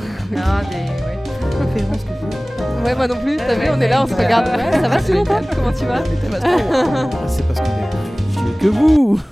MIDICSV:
0, 0, Header, 1, 5, 480
1, 0, Start_track
1, 0, Tempo, 266667
1, 819, Time_signature, 4, 2, 24, 8
1, 16137, End_track
2, 0, Start_track
2, 0, Title_t, "Grand piano"
2, 0, Program_c, 0, 0
2, 836, Note_on_c, 0, 51, 58
2, 838, Note_on_c, 0, 56, 52
2, 840, Note_on_c, 0, 62, 53
2, 844, Note_on_c, 0, 67, 62
2, 1085, Note_off_c, 0, 51, 0
2, 1085, Note_off_c, 0, 56, 0
2, 1086, Note_off_c, 0, 62, 0
2, 1089, Note_off_c, 0, 67, 0
2, 1156, Note_on_c, 0, 79, 79
2, 1320, Note_off_c, 0, 79, 0
2, 1336, Note_on_c, 0, 77, 70
2, 1595, Note_off_c, 0, 77, 0
2, 1601, Note_on_c, 0, 74, 80
2, 1781, Note_off_c, 0, 74, 0
2, 1831, Note_on_c, 0, 75, 79
2, 2076, Note_on_c, 0, 67, 64
2, 2083, Note_off_c, 0, 75, 0
2, 2259, Note_off_c, 0, 67, 0
2, 2309, Note_on_c, 0, 72, 75
2, 2553, Note_on_c, 0, 55, 66
2, 2553, Note_on_c, 0, 60, 57
2, 2557, Note_on_c, 0, 70, 71
2, 2561, Note_on_c, 0, 65, 57
2, 2562, Note_off_c, 0, 72, 0
2, 2585, Note_on_c, 0, 74, 76
2, 2764, Note_on_c, 0, 62, 58
2, 2767, Note_on_c, 0, 67, 62
2, 2768, Note_on_c, 0, 56, 60
2, 2773, Note_on_c, 0, 72, 69
2, 3012, Note_off_c, 0, 74, 0
2, 3184, Note_off_c, 0, 55, 0
2, 3184, Note_off_c, 0, 60, 0
2, 3186, Note_off_c, 0, 70, 0
2, 3188, Note_off_c, 0, 65, 0
2, 3460, Note_off_c, 0, 62, 0
2, 3462, Note_off_c, 0, 56, 0
2, 3462, Note_off_c, 0, 67, 0
2, 3464, Note_off_c, 0, 72, 0
2, 3745, Note_on_c, 0, 75, 73
2, 3991, Note_on_c, 0, 51, 59
2, 4000, Note_on_c, 0, 62, 57
2, 4004, Note_on_c, 0, 56, 52
2, 4004, Note_on_c, 0, 67, 62
2, 4163, Note_off_c, 0, 51, 0
2, 4167, Note_off_c, 0, 62, 0
2, 4169, Note_off_c, 0, 56, 0
2, 4169, Note_off_c, 0, 67, 0
2, 4170, Note_off_c, 0, 75, 0
2, 4205, Note_on_c, 0, 72, 75
2, 4409, Note_on_c, 0, 71, 57
2, 4439, Note_off_c, 0, 71, 0
2, 4469, Note_off_c, 0, 72, 0
2, 4505, Note_on_c, 0, 72, 79
2, 4666, Note_on_c, 0, 53, 65
2, 4674, Note_off_c, 0, 72, 0
2, 4675, Note_on_c, 0, 58, 52
2, 4679, Note_on_c, 0, 63, 56
2, 4685, Note_on_c, 0, 68, 67
2, 4690, Note_on_c, 0, 75, 87
2, 4912, Note_on_c, 0, 71, 49
2, 4920, Note_off_c, 0, 53, 0
2, 4924, Note_off_c, 0, 58, 0
2, 4926, Note_off_c, 0, 63, 0
2, 4929, Note_off_c, 0, 68, 0
2, 4937, Note_off_c, 0, 71, 0
2, 4952, Note_off_c, 0, 75, 0
2, 5002, Note_on_c, 0, 72, 71
2, 5422, Note_off_c, 0, 72, 0
2, 5649, Note_on_c, 0, 75, 86
2, 6082, Note_off_c, 0, 75, 0
2, 6108, Note_on_c, 0, 72, 81
2, 6379, Note_off_c, 0, 72, 0
2, 6406, Note_on_c, 0, 72, 82
2, 6410, Note_on_c, 0, 53, 63
2, 6414, Note_on_c, 0, 58, 63
2, 6416, Note_on_c, 0, 63, 60
2, 6427, Note_on_c, 0, 68, 69
2, 6576, Note_on_c, 0, 75, 89
2, 6584, Note_off_c, 0, 72, 0
2, 6855, Note_off_c, 0, 75, 0
2, 6872, Note_on_c, 0, 72, 66
2, 7033, Note_off_c, 0, 53, 0
2, 7035, Note_off_c, 0, 58, 0
2, 7036, Note_off_c, 0, 63, 0
2, 7041, Note_off_c, 0, 68, 0
2, 7315, Note_off_c, 0, 72, 0
2, 7369, Note_on_c, 0, 58, 53
2, 7371, Note_on_c, 0, 53, 61
2, 7373, Note_on_c, 0, 63, 56
2, 7381, Note_on_c, 0, 68, 69
2, 7532, Note_off_c, 0, 58, 0
2, 7533, Note_off_c, 0, 53, 0
2, 7534, Note_off_c, 0, 63, 0
2, 7538, Note_off_c, 0, 68, 0
2, 7562, Note_on_c, 0, 75, 84
2, 7839, Note_on_c, 0, 53, 72
2, 7844, Note_on_c, 0, 58, 60
2, 7849, Note_on_c, 0, 65, 69
2, 7856, Note_on_c, 0, 63, 62
2, 7998, Note_off_c, 0, 75, 0
2, 8061, Note_on_c, 0, 72, 77
2, 8300, Note_off_c, 0, 72, 0
2, 8327, Note_on_c, 0, 72, 81
2, 8467, Note_off_c, 0, 53, 0
2, 8470, Note_off_c, 0, 58, 0
2, 8472, Note_off_c, 0, 65, 0
2, 8476, Note_off_c, 0, 63, 0
2, 8496, Note_on_c, 0, 75, 87
2, 8505, Note_off_c, 0, 72, 0
2, 8520, Note_on_c, 0, 58, 52
2, 8523, Note_on_c, 0, 53, 59
2, 8524, Note_on_c, 0, 63, 54
2, 8535, Note_on_c, 0, 68, 65
2, 8775, Note_off_c, 0, 75, 0
2, 8811, Note_on_c, 0, 72, 68
2, 9245, Note_off_c, 0, 72, 0
2, 9480, Note_on_c, 0, 75, 85
2, 9833, Note_off_c, 0, 58, 0
2, 9835, Note_off_c, 0, 53, 0
2, 9835, Note_off_c, 0, 63, 0
2, 9841, Note_off_c, 0, 68, 0
2, 9917, Note_off_c, 0, 75, 0
2, 9970, Note_on_c, 0, 72, 78
2, 10223, Note_off_c, 0, 72, 0
2, 10250, Note_on_c, 0, 72, 74
2, 10426, Note_off_c, 0, 72, 0
2, 10435, Note_on_c, 0, 55, 55
2, 10437, Note_on_c, 0, 60, 50
2, 10442, Note_on_c, 0, 65, 48
2, 10443, Note_on_c, 0, 70, 54
2, 10450, Note_on_c, 0, 75, 87
2, 10611, Note_on_c, 0, 71, 59
2, 10648, Note_off_c, 0, 71, 0
2, 10698, Note_on_c, 0, 72, 87
2, 10713, Note_off_c, 0, 75, 0
2, 11148, Note_off_c, 0, 72, 0
2, 11688, Note_on_c, 0, 80, 87
2, 11689, Note_on_c, 0, 68, 70
2, 11700, Note_on_c, 0, 75, 67
2, 11700, Note_on_c, 0, 77, 73
2, 11751, Note_off_c, 0, 55, 0
2, 11752, Note_off_c, 0, 60, 0
2, 11755, Note_off_c, 0, 65, 0
2, 11755, Note_off_c, 0, 70, 0
2, 12305, Note_off_c, 0, 68, 0
2, 12305, Note_off_c, 0, 80, 0
2, 12311, Note_off_c, 0, 75, 0
2, 12311, Note_off_c, 0, 77, 0
2, 12351, Note_on_c, 0, 51, 63
2, 12355, Note_on_c, 0, 56, 54
2, 12355, Note_on_c, 0, 62, 54
2, 12362, Note_on_c, 0, 67, 67
2, 12364, Note_on_c, 0, 79, 79
2, 12375, Note_on_c, 0, 72, 62
2, 12379, Note_on_c, 0, 75, 66
2, 12799, Note_off_c, 0, 79, 0
2, 12805, Note_off_c, 0, 72, 0
2, 12806, Note_off_c, 0, 51, 0
2, 12807, Note_off_c, 0, 75, 0
2, 12808, Note_off_c, 0, 56, 0
2, 12808, Note_off_c, 0, 62, 0
2, 12812, Note_off_c, 0, 67, 0
2, 12816, Note_on_c, 0, 53, 60
2, 12819, Note_on_c, 0, 63, 49
2, 12820, Note_on_c, 0, 58, 53
2, 12824, Note_on_c, 0, 68, 62
2, 12865, Note_on_c, 0, 77, 75
2, 12868, Note_on_c, 0, 72, 57
2, 12874, Note_on_c, 0, 65, 61
2, 13527, Note_off_c, 0, 53, 0
2, 13528, Note_off_c, 0, 63, 0
2, 13529, Note_off_c, 0, 58, 0
2, 13530, Note_off_c, 0, 68, 0
2, 13556, Note_off_c, 0, 77, 0
2, 13558, Note_off_c, 0, 72, 0
2, 13561, Note_off_c, 0, 65, 0
2, 13613, Note_on_c, 0, 79, 98
2, 13614, Note_on_c, 0, 67, 78
2, 13614, Note_on_c, 0, 72, 73
2, 13618, Note_on_c, 0, 75, 82
2, 14047, Note_off_c, 0, 67, 0
2, 14047, Note_off_c, 0, 79, 0
2, 14048, Note_off_c, 0, 72, 0
2, 14049, Note_off_c, 0, 75, 0
2, 14081, Note_on_c, 0, 77, 84
2, 14085, Note_on_c, 0, 72, 65
2, 14094, Note_on_c, 0, 68, 64
2, 14101, Note_on_c, 0, 65, 60
2, 14248, Note_off_c, 0, 68, 0
2, 14263, Note_on_c, 0, 53, 62
2, 14267, Note_on_c, 0, 63, 56
2, 14271, Note_on_c, 0, 58, 55
2, 14275, Note_on_c, 0, 68, 62
2, 14701, Note_off_c, 0, 77, 0
2, 14703, Note_off_c, 0, 72, 0
2, 14711, Note_off_c, 0, 65, 0
2, 15055, Note_on_c, 0, 82, 92
2, 15064, Note_on_c, 0, 70, 75
2, 15585, Note_off_c, 0, 53, 0
2, 15587, Note_off_c, 0, 63, 0
2, 15589, Note_off_c, 0, 58, 0
2, 15591, Note_off_c, 0, 68, 0
2, 15668, Note_off_c, 0, 82, 0
2, 15673, Note_off_c, 0, 70, 0
2, 15751, Note_on_c, 0, 75, 65
2, 15753, Note_on_c, 0, 80, 77
2, 15754, Note_on_c, 0, 68, 63
2, 15762, Note_on_c, 0, 77, 67
2, 16137, Note_off_c, 0, 68, 0
2, 16137, Note_off_c, 0, 75, 0
2, 16137, Note_off_c, 0, 77, 0
2, 16137, Note_off_c, 0, 80, 0
2, 16137, End_track
3, 0, Start_track
3, 0, Title_t, "Upright bass"
3, 0, Program_c, 1, 32
3, 0, Note_on_c, 1, 44, 74
3, 307, Note_off_c, 1, 44, 0
3, 318, Note_on_c, 1, 43, 90
3, 794, Note_off_c, 1, 43, 0
3, 817, Note_on_c, 1, 41, 84
3, 1270, Note_off_c, 1, 41, 0
3, 1280, Note_on_c, 1, 36, 79
3, 1749, Note_off_c, 1, 36, 0
3, 1760, Note_on_c, 1, 34, 78
3, 2235, Note_off_c, 1, 34, 0
3, 2246, Note_on_c, 1, 32, 77
3, 2710, Note_off_c, 1, 32, 0
3, 2721, Note_on_c, 1, 29, 85
3, 3186, Note_off_c, 1, 29, 0
3, 3197, Note_on_c, 1, 31, 86
3, 3673, Note_off_c, 1, 31, 0
3, 3684, Note_on_c, 1, 32, 74
3, 4157, Note_off_c, 1, 32, 0
3, 4168, Note_on_c, 1, 34, 85
3, 4639, Note_off_c, 1, 34, 0
3, 4652, Note_on_c, 1, 36, 84
3, 5121, Note_off_c, 1, 36, 0
3, 5129, Note_on_c, 1, 39, 92
3, 5599, Note_off_c, 1, 39, 0
3, 5609, Note_on_c, 1, 41, 74
3, 6079, Note_off_c, 1, 41, 0
3, 6088, Note_on_c, 1, 43, 85
3, 6549, Note_off_c, 1, 43, 0
3, 6560, Note_on_c, 1, 48, 81
3, 7027, Note_off_c, 1, 48, 0
3, 7038, Note_on_c, 1, 46, 85
3, 7509, Note_off_c, 1, 46, 0
3, 7520, Note_on_c, 1, 44, 79
3, 7979, Note_off_c, 1, 44, 0
3, 7990, Note_on_c, 1, 43, 86
3, 8470, Note_off_c, 1, 43, 0
3, 8490, Note_on_c, 1, 36, 83
3, 8960, Note_off_c, 1, 36, 0
3, 8972, Note_on_c, 1, 34, 90
3, 9427, Note_off_c, 1, 34, 0
3, 9438, Note_on_c, 1, 32, 76
3, 9914, Note_off_c, 1, 32, 0
3, 9929, Note_on_c, 1, 29, 85
3, 10400, Note_off_c, 1, 29, 0
3, 10407, Note_on_c, 1, 32, 83
3, 10879, Note_off_c, 1, 32, 0
3, 10892, Note_on_c, 1, 31, 87
3, 11361, Note_off_c, 1, 31, 0
3, 11371, Note_on_c, 1, 32, 77
3, 11828, Note_off_c, 1, 32, 0
3, 11839, Note_on_c, 1, 34, 87
3, 12114, Note_off_c, 1, 34, 0
3, 12338, Note_on_c, 1, 36, 83
3, 12604, Note_off_c, 1, 36, 0
3, 12809, Note_on_c, 1, 38, 94
3, 13280, Note_off_c, 1, 38, 0
3, 13295, Note_on_c, 1, 39, 79
3, 13763, Note_off_c, 1, 39, 0
3, 13771, Note_on_c, 1, 43, 88
3, 14241, Note_off_c, 1, 43, 0
3, 14248, Note_on_c, 1, 44, 88
3, 14710, Note_off_c, 1, 44, 0
3, 14721, Note_on_c, 1, 43, 89
3, 15196, Note_off_c, 1, 43, 0
3, 15204, Note_on_c, 1, 41, 76
3, 15670, Note_off_c, 1, 41, 0
3, 15681, Note_on_c, 1, 44, 83
3, 16137, Note_off_c, 1, 44, 0
3, 16137, End_track
4, 0, Start_track
4, 0, Title_t, "Muted upright bass strokes"
4, 12135, Note_on_c, 9, 29, 42
4, 12315, Note_off_c, 9, 29, 0
4, 12625, Note_on_c, 9, 29, 38
4, 12805, Note_off_c, 9, 29, 0
4, 16137, End_track
5, 0, Start_track
5, 0, Title_t, "Drums"
5, 335, Note_on_c, 9, 44, 59
5, 515, Note_off_c, 9, 44, 0
5, 639, Note_on_c, 9, 38, 69
5, 817, Note_on_c, 9, 49, 67
5, 818, Note_on_c, 9, 36, 62
5, 819, Note_off_c, 9, 38, 0
5, 997, Note_off_c, 9, 49, 0
5, 998, Note_off_c, 9, 36, 0
5, 1100, Note_on_c, 9, 38, 37
5, 1280, Note_off_c, 9, 38, 0
5, 1292, Note_on_c, 9, 44, 55
5, 1292, Note_on_c, 9, 51, 64
5, 1472, Note_off_c, 9, 44, 0
5, 1472, Note_off_c, 9, 51, 0
5, 1568, Note_on_c, 9, 51, 45
5, 1748, Note_off_c, 9, 51, 0
5, 1766, Note_on_c, 9, 51, 51
5, 1946, Note_off_c, 9, 51, 0
5, 2254, Note_on_c, 9, 44, 57
5, 2254, Note_on_c, 9, 51, 70
5, 2259, Note_on_c, 9, 38, 38
5, 2434, Note_off_c, 9, 44, 0
5, 2434, Note_off_c, 9, 51, 0
5, 2439, Note_off_c, 9, 38, 0
5, 2545, Note_on_c, 9, 36, 52
5, 2548, Note_on_c, 9, 51, 44
5, 2725, Note_off_c, 9, 36, 0
5, 2728, Note_off_c, 9, 51, 0
5, 2729, Note_on_c, 9, 51, 61
5, 2909, Note_off_c, 9, 51, 0
5, 3214, Note_on_c, 9, 44, 52
5, 3214, Note_on_c, 9, 51, 66
5, 3394, Note_off_c, 9, 44, 0
5, 3394, Note_off_c, 9, 51, 0
5, 3489, Note_on_c, 9, 51, 63
5, 3669, Note_off_c, 9, 51, 0
5, 4166, Note_on_c, 9, 44, 60
5, 4166, Note_on_c, 9, 51, 71
5, 4346, Note_off_c, 9, 44, 0
5, 4346, Note_off_c, 9, 51, 0
5, 4452, Note_on_c, 9, 51, 46
5, 4632, Note_off_c, 9, 51, 0
5, 4650, Note_on_c, 9, 51, 53
5, 4830, Note_off_c, 9, 51, 0
5, 5133, Note_on_c, 9, 44, 51
5, 5133, Note_on_c, 9, 51, 63
5, 5313, Note_off_c, 9, 44, 0
5, 5313, Note_off_c, 9, 51, 0
5, 5613, Note_on_c, 9, 51, 54
5, 5793, Note_off_c, 9, 51, 0
5, 6088, Note_on_c, 9, 44, 56
5, 6088, Note_on_c, 9, 51, 62
5, 6268, Note_off_c, 9, 44, 0
5, 6268, Note_off_c, 9, 51, 0
5, 6376, Note_on_c, 9, 51, 44
5, 6556, Note_off_c, 9, 51, 0
5, 6574, Note_on_c, 9, 51, 57
5, 6754, Note_off_c, 9, 51, 0
5, 7061, Note_on_c, 9, 44, 54
5, 7061, Note_on_c, 9, 51, 62
5, 7241, Note_off_c, 9, 44, 0
5, 7241, Note_off_c, 9, 51, 0
5, 7355, Note_on_c, 9, 51, 46
5, 7535, Note_off_c, 9, 51, 0
5, 7536, Note_on_c, 9, 51, 53
5, 7716, Note_off_c, 9, 51, 0
5, 8025, Note_on_c, 9, 44, 50
5, 8025, Note_on_c, 9, 51, 68
5, 8205, Note_off_c, 9, 44, 0
5, 8205, Note_off_c, 9, 51, 0
5, 8503, Note_on_c, 9, 51, 63
5, 8683, Note_off_c, 9, 51, 0
5, 8972, Note_on_c, 9, 44, 55
5, 8972, Note_on_c, 9, 51, 62
5, 9152, Note_off_c, 9, 44, 0
5, 9152, Note_off_c, 9, 51, 0
5, 9454, Note_on_c, 9, 51, 54
5, 9634, Note_off_c, 9, 51, 0
5, 9738, Note_on_c, 9, 38, 43
5, 9918, Note_off_c, 9, 38, 0
5, 9929, Note_on_c, 9, 44, 47
5, 9929, Note_on_c, 9, 51, 66
5, 10109, Note_off_c, 9, 44, 0
5, 10109, Note_off_c, 9, 51, 0
5, 10410, Note_on_c, 9, 51, 55
5, 10590, Note_off_c, 9, 51, 0
5, 10702, Note_on_c, 9, 38, 37
5, 10882, Note_off_c, 9, 38, 0
5, 10892, Note_on_c, 9, 44, 49
5, 10892, Note_on_c, 9, 51, 67
5, 11064, Note_on_c, 9, 38, 29
5, 11072, Note_off_c, 9, 44, 0
5, 11072, Note_off_c, 9, 51, 0
5, 11217, Note_off_c, 9, 38, 0
5, 11217, Note_on_c, 9, 38, 45
5, 11369, Note_on_c, 9, 51, 60
5, 11397, Note_off_c, 9, 38, 0
5, 11549, Note_off_c, 9, 51, 0
5, 11843, Note_on_c, 9, 44, 53
5, 11843, Note_on_c, 9, 51, 69
5, 12023, Note_off_c, 9, 44, 0
5, 12023, Note_off_c, 9, 51, 0
5, 12135, Note_on_c, 9, 38, 32
5, 12315, Note_off_c, 9, 38, 0
5, 12329, Note_on_c, 9, 51, 58
5, 12509, Note_off_c, 9, 51, 0
5, 12806, Note_on_c, 9, 44, 54
5, 12806, Note_on_c, 9, 51, 63
5, 12986, Note_off_c, 9, 44, 0
5, 12986, Note_off_c, 9, 51, 0
5, 13100, Note_on_c, 9, 36, 62
5, 13280, Note_off_c, 9, 36, 0
5, 13291, Note_on_c, 9, 51, 59
5, 13471, Note_off_c, 9, 51, 0
5, 13771, Note_on_c, 9, 44, 60
5, 13771, Note_on_c, 9, 51, 75
5, 13951, Note_off_c, 9, 44, 0
5, 13951, Note_off_c, 9, 51, 0
5, 14247, Note_on_c, 9, 51, 59
5, 14427, Note_off_c, 9, 51, 0
5, 14723, Note_on_c, 9, 44, 53
5, 14723, Note_on_c, 9, 51, 66
5, 14890, Note_on_c, 9, 38, 31
5, 14903, Note_off_c, 9, 44, 0
5, 14903, Note_off_c, 9, 51, 0
5, 15013, Note_on_c, 9, 51, 46
5, 15053, Note_off_c, 9, 38, 0
5, 15053, Note_on_c, 9, 38, 44
5, 15193, Note_off_c, 9, 51, 0
5, 15216, Note_off_c, 9, 38, 0
5, 15216, Note_on_c, 9, 38, 42
5, 15396, Note_off_c, 9, 38, 0
5, 15499, Note_on_c, 9, 38, 65
5, 15679, Note_off_c, 9, 38, 0
5, 15694, Note_on_c, 9, 44, 61
5, 15700, Note_on_c, 9, 38, 54
5, 15874, Note_off_c, 9, 44, 0
5, 15880, Note_off_c, 9, 38, 0
5, 15977, Note_on_c, 9, 36, 67
5, 15987, Note_on_c, 9, 49, 73
5, 16137, Note_off_c, 9, 36, 0
5, 16137, Note_off_c, 9, 49, 0
5, 16137, End_track
0, 0, End_of_file